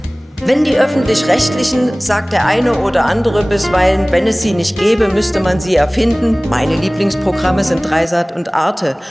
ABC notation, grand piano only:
X:1
M:3/4
L:1/8
Q:"Swing" 1/4=178
K:Eblyd
V:1 name="Grand piano"
z4 z [E,G,CFB]- | [E,G,CFB]2 [D,G,CFB] z [E,A,DGc] z | [K:Fdor] z6 | z [E,A,DGB]3 z2 |
z2 [E,A,DGB] z3 | z2 [E,A,DGB] z3 | z2 [E,A,DGB]3 z | z2 [F,B,EAc] z3 |]